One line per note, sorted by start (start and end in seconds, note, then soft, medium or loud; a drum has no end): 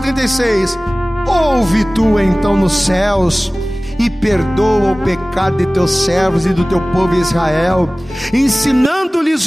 0.00 0.83 F1 medium
0.00 2.01 F2 medium
0.00 0.50 C4 medium
0.48 1.63 F4 medium
0.86 1.97 F1 medium
0.86 1.25 A#2 medium
1.25 1.63 C3 medium
1.62 2.01 D3 soft
1.62 2.00 E4 medium
2.00 3.11 E1 medium
2.00 3.15 E3 medium
2.00 3.11 D4 medium
3.15 4.25 E1 medium
3.15 muted steel-string acoustic guitar stroke medium
3.54 4.25 G4 medium
3.92 4.25 D4 soft
4.29 5.39 F1 medium
4.29 5.42 F2 medium
4.29 5.08 C4 medium
5.06 5.46 F4 medium
5.42 6.52 F1 medium
5.42 6.56 G4 medium
5.42 muted steel-string acoustic guitar stroke medium
5.81 6.59 C4 soft
6.19 6.58 A3 soft
6.57 7.67 F1 medium
6.57 7.69 F2 medium
6.57 8.80 F3 soft
6.57 8.47 A3 soft
6.57 8.83 C4 soft
6.57 8.05 F4 medium
7.70 8.81 F1 medium
7.70 muted steel-string acoustic guitar stroke medium
8.10 8.81 A4 medium
8.46 8.81 A3 soft
8.46 8.86 A4 medium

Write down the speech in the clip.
36: Ouve tu então nos céus, e perdoa o pecado de teus servos e do teu povo Israel, ensinando-lhes